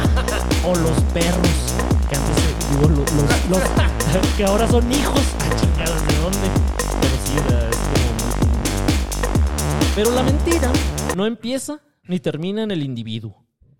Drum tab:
RD |x-x-x-x-x-x-x-x-|x-x-x-x-x-x-x-x-|x-x-x-x-x-x-x-x-|x-x-x-x-x-x-x-x-|
HH |xxoxxxoxxxoxxxox|xxoxxxoxxxoxxxox|xxoxxxoxxxoxxxox|xxoxxxoxxxoxxxox|
SH |x-xxx-xxx-xxx-xx|x-xxx-xxx-xxx-xx|x-xxx-xxx-xxx-xx|x-xxx-xxx-xxx-xx|
SD |--r-o-----o-o--r|----o-----r-o--r|--r-o-----o-o--r|----o-----r-o--r|
BD |o---o---o---o---|o---o---o---o---|o---o---o---o---|o---o---o---o---|

RD |x-x-x-x-x-x-x-x-|x-x-x-x-x-x-x-x-|
HH |xxoxxxoxxxoxxxox|xxoxxxoxxxoxxxox|
SH |x-xxx-xxx-xxx-xx|x-xxx-xxx-xxx-xx|
SD |--r-o-----o-o--r|----o-----r-o--r|
BD |o---o---o---o---|o---o---o---o---|